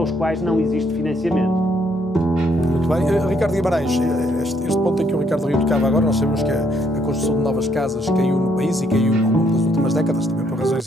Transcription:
0, 0, Header, 1, 2, 480
1, 0, Start_track
1, 0, Key_signature, 2, "major"
1, 0, Tempo, 845070
1, 1226, Time_signature, 4, 2, 24, 8
1, 6136, End_track
2, 0, Start_track
2, 0, Title_t, "Felt piano"
2, 0, Program_c, 0, 0
2, 0, Control_c, 0, 64, 127
2, 0, Note_on_c, 0, 38, 50
2, 0, Note_on_c, 0, 45, 44
2, 0, Note_on_c, 0, 50, 39
2, 268, Note_on_c, 0, 57, 43
2, 480, Note_off_c, 0, 45, 0
2, 724, Note_off_c, 0, 50, 0
2, 743, Note_on_c, 0, 54, 44
2, 1201, Note_off_c, 0, 38, 0
2, 1204, Note_off_c, 0, 57, 0
2, 1210, Note_off_c, 0, 54, 0
2, 1222, Note_on_c, 0, 40, 55
2, 1232, Control_c, 0, 64, 0
2, 1331, Control_c, 0, 64, 127
2, 1465, Note_on_c, 0, 47, 45
2, 1704, Note_on_c, 0, 50, 45
2, 2188, Note_on_c, 0, 59, 47
2, 2402, Note_off_c, 0, 47, 0
2, 2642, Note_off_c, 0, 50, 0
2, 2665, Note_on_c, 0, 55, 48
2, 3121, Note_off_c, 0, 40, 0
2, 3124, Note_off_c, 0, 59, 0
2, 3131, Note_off_c, 0, 55, 0
2, 3144, Note_on_c, 0, 38, 62
2, 3153, Control_c, 0, 64, 0
2, 3244, Control_c, 0, 64, 127
2, 3382, Note_on_c, 0, 45, 44
2, 3623, Note_on_c, 0, 50, 49
2, 4106, Note_on_c, 0, 57, 46
2, 4321, Note_off_c, 0, 45, 0
2, 4562, Note_off_c, 0, 50, 0
2, 4585, Note_on_c, 0, 54, 50
2, 5042, Note_off_c, 0, 38, 0
2, 5043, Note_off_c, 0, 57, 0
2, 5051, Note_off_c, 0, 54, 0
2, 5063, Note_on_c, 0, 45, 60
2, 5074, Control_c, 0, 64, 0
2, 5165, Control_c, 0, 64, 127
2, 5307, Note_on_c, 0, 52, 48
2, 5551, Note_on_c, 0, 61, 49
2, 6024, Note_on_c, 0, 67, 50
2, 6136, Note_off_c, 0, 45, 0
2, 6136, Note_off_c, 0, 52, 0
2, 6136, Note_off_c, 0, 61, 0
2, 6136, Note_off_c, 0, 67, 0
2, 6136, End_track
0, 0, End_of_file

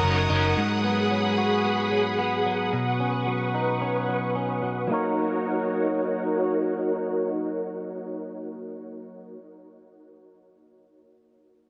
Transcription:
0, 0, Header, 1, 5, 480
1, 0, Start_track
1, 0, Key_signature, 6, "major"
1, 0, Tempo, 540541
1, 503, Time_signature, 4, 2, 24, 8
1, 10387, End_track
2, 0, Start_track
2, 0, Title_t, "String machine"
2, 0, Program_c, 0, 50
2, 0, Note_on_c, 0, 70, 78
2, 0, Note_on_c, 0, 78, 70
2, 0, Note_on_c, 0, 85, 69
2, 0, Note_on_c, 0, 87, 95
2, 470, Note_off_c, 0, 85, 0
2, 471, Note_off_c, 0, 70, 0
2, 508, Note_on_c, 0, 68, 77
2, 510, Note_on_c, 0, 83, 73
2, 2406, Note_off_c, 0, 68, 0
2, 2407, Note_off_c, 0, 83, 0
2, 2427, Note_on_c, 0, 71, 76
2, 2427, Note_on_c, 0, 85, 62
2, 4311, Note_off_c, 0, 78, 0
2, 4311, Note_off_c, 0, 87, 0
2, 4326, Note_off_c, 0, 71, 0
2, 4326, Note_off_c, 0, 85, 0
2, 4341, Note_on_c, 0, 66, 68
2, 4341, Note_on_c, 0, 78, 76
2, 4342, Note_on_c, 0, 63, 72
2, 4342, Note_on_c, 0, 70, 61
2, 4342, Note_on_c, 0, 73, 62
2, 8279, Note_off_c, 0, 66, 0
2, 8279, Note_off_c, 0, 78, 0
2, 8280, Note_off_c, 0, 63, 0
2, 8280, Note_off_c, 0, 70, 0
2, 8280, Note_off_c, 0, 73, 0
2, 10387, End_track
3, 0, Start_track
3, 0, Title_t, "Overdriven electric guitar"
3, 0, Program_c, 1, 29
3, 0, Note_on_c, 1, 54, 83
3, 0, Note_on_c, 1, 61, 76
3, 0, Note_on_c, 1, 63, 69
3, 0, Note_on_c, 1, 70, 87
3, 244, Note_off_c, 1, 70, 0
3, 255, Note_on_c, 1, 70, 49
3, 266, Note_off_c, 1, 61, 0
3, 270, Note_off_c, 1, 63, 0
3, 274, Note_on_c, 1, 63, 46
3, 289, Note_on_c, 1, 61, 43
3, 499, Note_off_c, 1, 70, 0
3, 509, Note_off_c, 1, 63, 0
3, 516, Note_off_c, 1, 61, 0
3, 960, Note_off_c, 1, 54, 0
3, 10387, End_track
4, 0, Start_track
4, 0, Title_t, "Clean electric guitar"
4, 0, Program_c, 2, 27
4, 0, Note_on_c, 2, 54, 72
4, 0, Note_on_c, 2, 63, 49
4, 0, Note_on_c, 2, 73, 54
4, 26, Note_on_c, 2, 70, 51
4, 262, Note_off_c, 2, 63, 0
4, 265, Note_on_c, 2, 63, 54
4, 507, Note_on_c, 2, 44, 70
4, 533, Note_off_c, 2, 54, 0
4, 553, Note_off_c, 2, 70, 0
4, 554, Note_off_c, 2, 73, 0
4, 744, Note_off_c, 2, 63, 0
4, 748, Note_on_c, 2, 59, 55
4, 985, Note_on_c, 2, 54, 52
4, 1226, Note_on_c, 2, 66, 58
4, 1461, Note_off_c, 2, 59, 0
4, 1464, Note_on_c, 2, 59, 52
4, 1699, Note_off_c, 2, 54, 0
4, 1702, Note_on_c, 2, 54, 46
4, 1937, Note_off_c, 2, 59, 0
4, 1941, Note_on_c, 2, 59, 53
4, 2181, Note_off_c, 2, 54, 0
4, 2185, Note_on_c, 2, 54, 51
4, 2419, Note_off_c, 2, 44, 0
4, 2423, Note_on_c, 2, 47, 67
4, 2660, Note_off_c, 2, 59, 0
4, 2664, Note_on_c, 2, 61, 49
4, 2901, Note_off_c, 2, 54, 0
4, 2904, Note_on_c, 2, 54, 56
4, 3144, Note_off_c, 2, 66, 0
4, 3148, Note_on_c, 2, 63, 55
4, 3382, Note_off_c, 2, 61, 0
4, 3386, Note_on_c, 2, 61, 50
4, 3624, Note_off_c, 2, 54, 0
4, 3627, Note_on_c, 2, 54, 43
4, 3861, Note_off_c, 2, 61, 0
4, 3864, Note_on_c, 2, 61, 47
4, 4103, Note_off_c, 2, 54, 0
4, 4107, Note_on_c, 2, 54, 45
4, 4329, Note_off_c, 2, 54, 0
4, 4329, Note_on_c, 2, 54, 65
4, 4343, Note_off_c, 2, 47, 0
4, 4346, Note_on_c, 2, 58, 62
4, 4358, Note_off_c, 2, 61, 0
4, 4362, Note_off_c, 2, 63, 0
4, 4362, Note_on_c, 2, 63, 70
4, 4374, Note_on_c, 2, 70, 69
4, 4385, Note_on_c, 2, 73, 79
4, 8303, Note_off_c, 2, 54, 0
4, 8320, Note_off_c, 2, 58, 0
4, 8335, Note_off_c, 2, 63, 0
4, 8348, Note_off_c, 2, 70, 0
4, 8358, Note_off_c, 2, 73, 0
4, 10387, End_track
5, 0, Start_track
5, 0, Title_t, "Picked electric bass"
5, 0, Program_c, 3, 34
5, 28, Note_on_c, 3, 30, 78
5, 237, Note_off_c, 3, 30, 0
5, 270, Note_on_c, 3, 30, 90
5, 479, Note_off_c, 3, 30, 0
5, 10387, End_track
0, 0, End_of_file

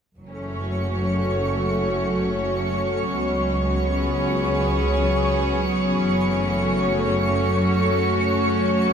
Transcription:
0, 0, Header, 1, 6, 480
1, 0, Start_track
1, 0, Key_signature, 3, "minor"
1, 0, Tempo, 967742
1, 93, Time_signature, 3, 2, 24, 8
1, 4429, End_track
2, 0, Start_track
2, 0, Title_t, "Synth texture"
2, 0, Program_c, 0, 99
2, 77, Note_on_c, 0, 85, 81
2, 4429, Note_off_c, 0, 85, 0
2, 4429, End_track
3, 0, Start_track
3, 0, Title_t, "String section"
3, 0, Program_c, 1, 48
3, 93, Note_on_c, 1, 54, 59
3, 140, Note_on_c, 1, 61, 70
3, 156, Note_on_c, 1, 57, 55
3, 262, Note_on_c, 1, 73, 66
3, 298, Note_on_c, 1, 66, 53
3, 1532, Note_off_c, 1, 57, 0
3, 1555, Note_on_c, 1, 59, 68
3, 1931, Note_on_c, 1, 68, 70
3, 2110, Note_off_c, 1, 66, 0
3, 3118, Note_on_c, 1, 57, 67
3, 3167, Note_on_c, 1, 66, 72
3, 3519, Note_off_c, 1, 68, 0
3, 3544, Note_off_c, 1, 59, 0
3, 4413, Note_off_c, 1, 57, 0
3, 4429, Note_off_c, 1, 54, 0
3, 4429, Note_off_c, 1, 61, 0
3, 4429, Note_off_c, 1, 66, 0
3, 4429, Note_off_c, 1, 73, 0
3, 4429, End_track
4, 0, Start_track
4, 0, Title_t, "Synth drone"
4, 0, Program_c, 2, 95
4, 76, Note_on_c, 2, 54, 61
4, 78, Note_on_c, 2, 66, 70
4, 4429, Note_off_c, 2, 54, 0
4, 4429, Note_off_c, 2, 66, 0
4, 4429, End_track
5, 0, Start_track
5, 0, Title_t, "Cello"
5, 0, Program_c, 3, 42
5, 101, Note_on_c, 3, 52, 70
5, 566, Note_on_c, 3, 54, 67
5, 573, Note_off_c, 3, 52, 0
5, 1037, Note_on_c, 3, 57, 85
5, 1044, Note_off_c, 3, 54, 0
5, 1515, Note_on_c, 3, 56, 82
5, 1523, Note_off_c, 3, 57, 0
5, 2009, Note_on_c, 3, 54, 75
5, 2016, Note_off_c, 3, 56, 0
5, 2485, Note_off_c, 3, 54, 0
5, 2488, Note_on_c, 3, 54, 88
5, 2958, Note_on_c, 3, 52, 83
5, 2966, Note_off_c, 3, 54, 0
5, 3455, Note_on_c, 3, 54, 80
5, 3462, Note_off_c, 3, 52, 0
5, 3925, Note_off_c, 3, 54, 0
5, 3927, Note_on_c, 3, 57, 93
5, 4405, Note_on_c, 3, 59, 93
5, 4412, Note_off_c, 3, 57, 0
5, 4429, Note_off_c, 3, 59, 0
5, 4429, End_track
6, 0, Start_track
6, 0, Title_t, "Double bass section"
6, 0, Program_c, 4, 48
6, 81, Note_on_c, 4, 30, 64
6, 1503, Note_off_c, 4, 30, 0
6, 1529, Note_on_c, 4, 37, 64
6, 2947, Note_off_c, 4, 37, 0
6, 2978, Note_on_c, 4, 30, 69
6, 4392, Note_off_c, 4, 30, 0
6, 4412, Note_on_c, 4, 37, 71
6, 4429, Note_off_c, 4, 37, 0
6, 4429, End_track
0, 0, End_of_file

